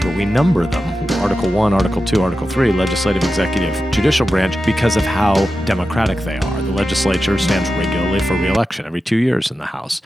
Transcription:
Already playing: D4
0.01 A#1 A#3, kick, ride
0.19 F4
0.37 A#3, ride
0.55 F4
0.73 A#3 C4, kick, ride
0.90 F4
1.08 A#3, snare, ride
1.26 F4
1.44 A#3, ride
1.62 F4
1.79 A#1 A#3, kick, ride
1.97 F4
2.15 C2 C4, kick, ride
2.33 G4
2.50 C4, ride
2.68 G4
2.86 C4, ride
3.03 G4
3.21 C4 D#4, snare, ride
3.39 G4
3.57 C4, ride
3.75 G4
3.92 D2 C4 F4, kick, ride
4.11 G4
4.28 D#2 D#3 D#4, kick, ride
4.47 A#3
4.64 D#3, ride
4.82 A#3
4.99 D#3, kick, snare, ride
5.18 A#3
5.35 D#3, snare, ride
5.53 A#3
5.71 D#3, ride
5.89 A#3
6.06 A#1 D#3, kick, ride
6.24 A#3
6.41 C2 C3 G3 A#3 D#4 G4, kick, ride
6.60 G3
6.76 C3 A#3 C4 D#4 G4, ride
6.95 G3
7.11 C3 G3 A#3 D#4 G4, ride
7.30 G3
7.47 C3 G3 A#3 D#4 G4, snare, ride
7.66 G3
7.82 C3 G3 A#3 D#4 G4, ride
8.02 G3
8.18 C2 C3 A#3 D4 G4, kick, ride
8.36 G3
8.53 A#2 D3

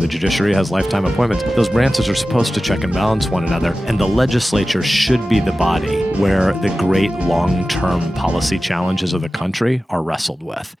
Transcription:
0.00 F3, closed hi-hat, shekere
0.14 closed hi-hat, shekere
0.25 C3 A3 C4 F4, kick, snare, closed hi-hat, high conga, shekere
0.39 snare, shekere
0.52 D3, closed hi-hat, high conga, shekere
0.66 closed hi-hat, high conga, shekere
0.79 A3 C4 F4 A4, kick, snare, closed hi-hat, high conga, shekere
0.93 closed hi-hat, shekere
1.06 G1 G3 A#3 D4 F4 A#4, kick, snare, closed hi-hat, low conga, shekere
1.19 closed hi-hat, shekere
1.33 G1 F3 A#3 D4 F4 C5, kick, snare, closed hi-hat, shekere
1.46 F3, kick, snare, closed hi-hat, high conga, shekere
1.59 closed hi-hat, shekere
1.72 D2 G3 D4 F4, closed hi-hat, high conga, shekere
1.85 A#3 D4 F4 C5, open hi-hat, high conga, low conga, shekere
1.99 G1 F3, kick, shekere
2.12 closed hi-hat, shekere
2.26 E3, shekere
2.38 G2 D3 A#3 F4 A#4, snare, closed hi-hat, high conga, shekere
2.53 snare, shekere
2.65 D2 E3, closed hi-hat, high conga, shekere
2.79 shekere
2.91 D3 A#3 D4 F4 G4, kick, snare, open hi-hat, high conga, shekere
3.06 G1 G4, closed hi-hat, shekere
3.20 G2 D3, kick, snare, closed hi-hat, low conga, shekere
3.33 shekere
3.47 F1 E3 A#3 D4 F4, kick, snare, closed hi-hat, shekere
3.60 F3, kick, snare, high conga, shekere
3.74 G3, snare, closed hi-hat, shekere
3.87 F1 D4 F4, closed hi-hat, shekere
4.00 F3 A#3 F4, open hi-hat, high conga, low conga, shekere
4.14 G1, kick, low conga, shekere
4.28 F3, closed hi-hat, shekere
4.41 closed hi-hat, shekere
4.53 C3 A#3 D4 F4, kick, snare, closed hi-hat, high conga, shekere
4.69 snare, shekere
4.80 D3, closed hi-hat, high conga, shekere
4.94 closed hi-hat, high conga, shekere
5.06 A#3 D4 F4, kick, snare, closed hi-hat, shekere
5.21 closed hi-hat, shekere
5.33 D2 G3 A3 C4 F4, kick, snare, closed hi-hat, low conga, shekere
5.47 snare, closed hi-hat, shekere
5.60 D2 F3 A3 C4 F4 G4, kick, snare, closed hi-hat, shekere
5.74 F3, kick, snare, closed hi-hat, high conga, shekere
5.85 A4, closed hi-hat, shekere
6.00 A1 G3 C4 F4, closed hi-hat, high conga, shekere
6.13 A3 C4 F4 G4, muted fingered electric bass stroke, open hi-hat, high conga, low conga, shekere
6.27 D2 F3 F4, kick, snare, low conga, shekere
6.40 closed hi-hat, shekere
6.54 E3, shekere
6.66 D3 A3 C4 F4, snare, closed hi-hat, high conga, shekere
6.80 shekere
6.93 A1 E3, closed hi-hat, high conga, shekere
7.08 shekere
7.20 D3 A3 C4, muted clean electric guitar stroke, kick, open hi-hat, shekere
7.34 D2, closed hi-hat, shekere
7.47 D3, kick, snare, closed hi-hat, low conga, shekere
7.61 shekere
7.74 C2 E3 C4 F4, kick, closed hi-hat, shekere
7.88 F3, kick, snare, high conga, shekere
8.01 G3, closed hi-hat, shekere
8.14 C2 C4 F4, closed hi-hat, high conga, shekere
8.27 F3 A3 C4 F4, open hi-hat, high conga, low conga, shekere
8.41 D2 D3, kick, snare, low conga, shekere
8.55 F3
8.81 C4 F4, muted clean electric guitar stroke
9.08 D3
9.34 A3 C4 F4

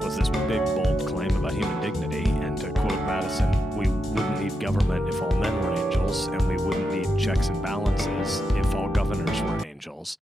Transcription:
Already playing: D3 A3 C#4 F#4 A4
0.01 closed hi-hat, muted conga
0.20 C#2 D3 A3 C#4 F#4, kick, closed hi-hat
0.33 A3 C#4 F#4 A4 C#5, cross-stick, closed hi-hat, high conga
0.51 D3 A3 C#4 F#4, closed hi-hat
0.66 muted fingered electric bass stroke, closed hi-hat
0.85 D2, kick, closed hi-hat
0.98 B4, closed hi-hat, muted conga
1.17 muted fingered electric bass stroke, closed hi-hat
1.30 C#2, kick, closed hi-hat
1.49 closed hi-hat
1.61 A3 C#4 F#4 A4, cross-stick, closed hi-hat, high conga
1.82 cross-stick
1.94 D#2 A4, closed hi-hat
2.12 closed hi-hat, high conga
2.25 D2 D3 A3 C#4 F#4, kick, closed hi-hat, muted conga
2.57 closed hi-hat, muted conga
2.75 D2 D3 A3 C#4 F#4, kick, closed hi-hat
2.89 A3 C#4 F#4 A4, cross-stick, closed hi-hat, high conga
3.06 D3 A3 C#4 F#4, closed hi-hat
3.21 muted fingered electric bass stroke, closed hi-hat
3.40 G1, kick, closed hi-hat
3.53 kick, closed hi-hat, low conga
3.71 muted fingered electric bass stroke, closed hi-hat
3.85 A1, kick, closed hi-hat
4.04 closed hi-hat
4.16 C#2 A3 C#4 F#4 A4, cross-stick, closed hi-hat, high conga
4.35 cross-stick, closed hi-hat
4.49 closed hi-hat
4.67 G1, closed hi-hat, high conga
4.79 E3 A#3 D4 G4 A#4, kick, closed hi-hat, muted conga
5.12 closed hi-hat, muted conga
5.30 E1 E3 A#3 D4 G4, kick, closed hi-hat
5.44 G3 D4 E4 A#4 C#5, cross-stick, closed hi-hat, high conga
5.62 E3 A#3 D4 G4, closed hi-hat
5.76 muted fingered electric bass stroke, cross-stick, closed hi-hat
5.94 F#1, kick, closed hi-hat
6.08 A#4, closed hi-hat, muted conga
6.26 muted fingered electric bass stroke, closed hi-hat
6.40 E1, kick, closed hi-hat
6.58 closed hi-hat
6.71 G3 D4 E4 A#4, cross-stick, closed hi-hat, high conga
6.90 cross-stick, closed hi-hat
7.03 G1 G4, closed hi-hat
7.22 closed hi-hat, high conga
7.35 F#1 E3 A#3 D4 G4, kick, closed hi-hat, muted conga
7.54 closed hi-hat
7.67 closed hi-hat, muted conga
7.86 F#1 E3 A#3 D4 G4, kick, closed hi-hat
7.99 G3 D4 E4 A#4, cross-stick, closed hi-hat, high conga
8.18 E3 A3 D4 G4
8.25 A#3
8.31 muted fingered electric bass stroke, open hi-hat
8.50 E1, kick, closed hi-hat
8.63 kick, closed hi-hat, muted conga, low conga
8.83 muted fingered electric bass stroke
8.95 F#1, kick, closed hi-hat
9.14 closed hi-hat
9.26 A1 E3 G3 A3 C#4 E4 G4 A4, cross-stick, closed hi-hat, high conga
9.47 cross-stick
9.59 closed hi-hat

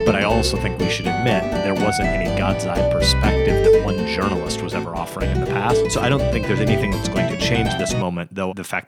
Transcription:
0.05 D2 D3 A3 C4 F#4 A4 C5
0.21 C5
0.29 C2 D3 A3 C4 F#4 A4
0.45 C4 F#4
0.54 B1 D3 A3 C4 F#4 A4
0.78 A1 D3 A3 C4 F#4 A4 D5
1.03 G1 D3 F#3 B3 D4 G4 F#5
1.27 D3 F#3 B3 D4 G4
1.31 E5
1.42 B3 D4 G4
1.52 D2 D3 F#3 B3 D4 G4 D5
1.75 D3 F#3 B3 D4 G4
1.80 F#5
2.00 E1 E3 B3 D4 G4 E5
2.24 G1 E3 B3 D4 G4 D5
2.39 B3 D4 G4
2.49 A1 E3 B3 D4 G4
2.74 B1 E3 B3 D4 G4 D5
2.98 C2 C3 G3 C4 D#4 G4 B4
3.23 C3 G3 C4 D#4 G4 A4
3.37 C4 D#4 G4
3.48 G1 C3 G3 C4 D#4 G4
3.64 A4
3.73 C3 G3 C4 D#4 G4 B4
3.88 C5
3.96 D2 D3 A3 C4 F#4 A4
4.21 D3 A3 C4 F#4 A4
4.35 C4 F#4 A4
4.46 A1 D3 A3 C4 F#4 A4
4.71 D3 A3 C4 F#4 A4
4.94 E2 E3 G3 D4 E4 B4
5.20 C2 E3 G3 D4 E4 B4
5.35 F#4
5.44 B1 E3 G3 D4 E4 G4 B4
5.60 G#4
5.68 A1 E3 G3 D4 E4 A4 B4
5.85 B4
5.93 G1 C3 G3 B3 E4 G4 C5
6.03 B4
6.11 C5
6.17 B1 C3 G3 B3 E4 G4 D5
6.33 C5
6.42 C2 C3 G3 B3 E4 G4 B4
6.57 D4
6.66 G1 C3 G3 B3 E4 G4
6.82 B4
6.91 A1 E3 G3 C4 E4 A4 C5
7.05 D5
7.15 B1 E3 G3 C4 E4 A4 E5
7.29 C#5, muted upright bass stroke
7.39 C2 E3 G3 C4 E4 A4 D5
7.55 F#5
7.64 E2 E3 G3 C4 E4 A4 G5
7.79 E5
7.89 B2 F#3 B3 D#4 F#4 D#5

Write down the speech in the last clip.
But I also think we should admit there wasn't any God's eye perspective that one journalist was ever offering in the past. So I don't think there's anything that's going to change this moment, though the fact